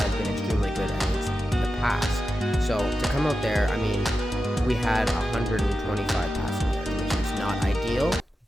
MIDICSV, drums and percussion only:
0, 0, Header, 1, 2, 480
1, 0, Start_track
1, 0, Key_signature, 5, "minor"
1, 0, Tempo, 508475
1, 1434, Time_signature, 4, 2, 24, 8
1, 7742, End_track
2, 0, Start_track
2, 0, Title_t, "Drums"
2, 115, Note_on_c, 9, 42, 40
2, 209, Note_off_c, 9, 42, 0
2, 235, Note_on_c, 9, 42, 65
2, 329, Note_off_c, 9, 42, 0
2, 356, Note_on_c, 9, 42, 41
2, 450, Note_off_c, 9, 42, 0
2, 473, Note_on_c, 9, 36, 123
2, 475, Note_on_c, 9, 42, 94
2, 568, Note_off_c, 9, 36, 0
2, 569, Note_off_c, 9, 42, 0
2, 595, Note_on_c, 9, 42, 39
2, 690, Note_off_c, 9, 42, 0
2, 715, Note_on_c, 9, 42, 66
2, 810, Note_off_c, 9, 42, 0
2, 835, Note_on_c, 9, 42, 39
2, 929, Note_off_c, 9, 42, 0
2, 953, Note_on_c, 9, 36, 121
2, 955, Note_on_c, 9, 39, 122
2, 955, Note_on_c, 9, 42, 92
2, 1048, Note_off_c, 9, 36, 0
2, 1049, Note_off_c, 9, 39, 0
2, 1049, Note_off_c, 9, 42, 0
2, 1076, Note_on_c, 9, 42, 39
2, 1170, Note_off_c, 9, 42, 0
2, 1196, Note_on_c, 9, 42, 66
2, 1290, Note_off_c, 9, 42, 0
2, 1315, Note_on_c, 9, 42, 40
2, 1410, Note_off_c, 9, 42, 0
2, 1433, Note_on_c, 9, 36, 124
2, 1435, Note_on_c, 9, 42, 92
2, 1527, Note_off_c, 9, 36, 0
2, 1529, Note_off_c, 9, 42, 0
2, 1554, Note_on_c, 9, 42, 38
2, 1649, Note_off_c, 9, 42, 0
2, 1794, Note_on_c, 9, 42, 39
2, 1889, Note_off_c, 9, 42, 0
2, 1913, Note_on_c, 9, 36, 108
2, 1915, Note_on_c, 9, 39, 117
2, 1915, Note_on_c, 9, 42, 89
2, 2008, Note_off_c, 9, 36, 0
2, 2009, Note_off_c, 9, 39, 0
2, 2009, Note_off_c, 9, 42, 0
2, 2035, Note_on_c, 9, 42, 37
2, 2129, Note_off_c, 9, 42, 0
2, 2155, Note_on_c, 9, 42, 64
2, 2250, Note_off_c, 9, 42, 0
2, 2277, Note_on_c, 9, 42, 40
2, 2371, Note_off_c, 9, 42, 0
2, 2394, Note_on_c, 9, 36, 123
2, 2396, Note_on_c, 9, 42, 87
2, 2488, Note_off_c, 9, 36, 0
2, 2491, Note_off_c, 9, 42, 0
2, 2517, Note_on_c, 9, 42, 37
2, 2612, Note_off_c, 9, 42, 0
2, 2636, Note_on_c, 9, 42, 63
2, 2730, Note_off_c, 9, 42, 0
2, 2757, Note_on_c, 9, 42, 39
2, 2851, Note_off_c, 9, 42, 0
2, 2874, Note_on_c, 9, 36, 115
2, 2876, Note_on_c, 9, 39, 122
2, 2876, Note_on_c, 9, 42, 89
2, 2968, Note_off_c, 9, 36, 0
2, 2971, Note_off_c, 9, 39, 0
2, 2971, Note_off_c, 9, 42, 0
2, 2996, Note_on_c, 9, 42, 39
2, 3090, Note_off_c, 9, 42, 0
2, 3117, Note_on_c, 9, 42, 64
2, 3211, Note_off_c, 9, 42, 0
2, 3236, Note_on_c, 9, 42, 39
2, 3331, Note_off_c, 9, 42, 0
2, 3354, Note_on_c, 9, 36, 121
2, 3357, Note_on_c, 9, 42, 90
2, 3448, Note_off_c, 9, 36, 0
2, 3452, Note_off_c, 9, 42, 0
2, 3475, Note_on_c, 9, 42, 38
2, 3570, Note_off_c, 9, 42, 0
2, 3717, Note_on_c, 9, 42, 40
2, 3811, Note_off_c, 9, 42, 0
2, 3834, Note_on_c, 9, 36, 105
2, 3836, Note_on_c, 9, 39, 118
2, 3836, Note_on_c, 9, 42, 88
2, 3928, Note_off_c, 9, 36, 0
2, 3931, Note_off_c, 9, 39, 0
2, 3931, Note_off_c, 9, 42, 0
2, 3956, Note_on_c, 9, 42, 40
2, 4051, Note_off_c, 9, 42, 0
2, 4077, Note_on_c, 9, 42, 66
2, 4172, Note_off_c, 9, 42, 0
2, 4196, Note_on_c, 9, 42, 41
2, 4290, Note_off_c, 9, 42, 0
2, 4314, Note_on_c, 9, 36, 118
2, 4316, Note_on_c, 9, 42, 92
2, 4408, Note_off_c, 9, 36, 0
2, 4411, Note_off_c, 9, 42, 0
2, 4437, Note_on_c, 9, 42, 39
2, 4532, Note_off_c, 9, 42, 0
2, 4557, Note_on_c, 9, 42, 66
2, 4651, Note_off_c, 9, 42, 0
2, 4676, Note_on_c, 9, 42, 39
2, 4771, Note_off_c, 9, 42, 0
2, 4794, Note_on_c, 9, 36, 110
2, 4795, Note_on_c, 9, 39, 117
2, 4795, Note_on_c, 9, 42, 89
2, 4888, Note_off_c, 9, 36, 0
2, 4889, Note_off_c, 9, 39, 0
2, 4889, Note_off_c, 9, 42, 0
2, 4916, Note_on_c, 9, 42, 40
2, 5010, Note_off_c, 9, 42, 0
2, 5035, Note_on_c, 9, 42, 65
2, 5129, Note_off_c, 9, 42, 0
2, 5155, Note_on_c, 9, 42, 40
2, 5249, Note_off_c, 9, 42, 0
2, 5274, Note_on_c, 9, 36, 114
2, 5275, Note_on_c, 9, 42, 95
2, 5368, Note_off_c, 9, 36, 0
2, 5369, Note_off_c, 9, 42, 0
2, 5395, Note_on_c, 9, 42, 40
2, 5489, Note_off_c, 9, 42, 0
2, 5634, Note_on_c, 9, 42, 39
2, 5729, Note_off_c, 9, 42, 0
2, 5754, Note_on_c, 9, 36, 104
2, 5755, Note_on_c, 9, 39, 117
2, 5755, Note_on_c, 9, 42, 91
2, 5849, Note_off_c, 9, 36, 0
2, 5849, Note_off_c, 9, 39, 0
2, 5849, Note_off_c, 9, 42, 0
2, 5876, Note_on_c, 9, 42, 40
2, 5970, Note_off_c, 9, 42, 0
2, 5994, Note_on_c, 9, 42, 64
2, 6089, Note_off_c, 9, 42, 0
2, 6115, Note_on_c, 9, 42, 40
2, 6209, Note_off_c, 9, 42, 0
2, 6234, Note_on_c, 9, 36, 117
2, 6234, Note_on_c, 9, 42, 94
2, 6328, Note_off_c, 9, 36, 0
2, 6329, Note_off_c, 9, 42, 0
2, 6354, Note_on_c, 9, 42, 40
2, 6449, Note_off_c, 9, 42, 0
2, 6473, Note_on_c, 9, 42, 68
2, 6568, Note_off_c, 9, 42, 0
2, 6595, Note_on_c, 9, 42, 40
2, 6689, Note_off_c, 9, 42, 0
2, 6713, Note_on_c, 9, 39, 114
2, 6713, Note_on_c, 9, 42, 92
2, 6714, Note_on_c, 9, 36, 112
2, 6807, Note_off_c, 9, 39, 0
2, 6807, Note_off_c, 9, 42, 0
2, 6809, Note_off_c, 9, 36, 0
2, 6833, Note_on_c, 9, 42, 39
2, 6928, Note_off_c, 9, 42, 0
2, 6954, Note_on_c, 9, 42, 63
2, 7049, Note_off_c, 9, 42, 0
2, 7074, Note_on_c, 9, 42, 40
2, 7168, Note_off_c, 9, 42, 0
2, 7193, Note_on_c, 9, 42, 97
2, 7194, Note_on_c, 9, 36, 119
2, 7288, Note_off_c, 9, 42, 0
2, 7289, Note_off_c, 9, 36, 0
2, 7313, Note_on_c, 9, 42, 40
2, 7408, Note_off_c, 9, 42, 0
2, 7434, Note_on_c, 9, 42, 39
2, 7528, Note_off_c, 9, 42, 0
2, 7554, Note_on_c, 9, 42, 41
2, 7649, Note_off_c, 9, 42, 0
2, 7673, Note_on_c, 9, 39, 115
2, 7673, Note_on_c, 9, 42, 95
2, 7674, Note_on_c, 9, 36, 108
2, 7742, Note_off_c, 9, 36, 0
2, 7742, Note_off_c, 9, 39, 0
2, 7742, Note_off_c, 9, 42, 0
2, 7742, End_track
0, 0, End_of_file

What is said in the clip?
has been extremely good against the pass. So to come out there, I mean, we had 125 passing yards, which is not ideal,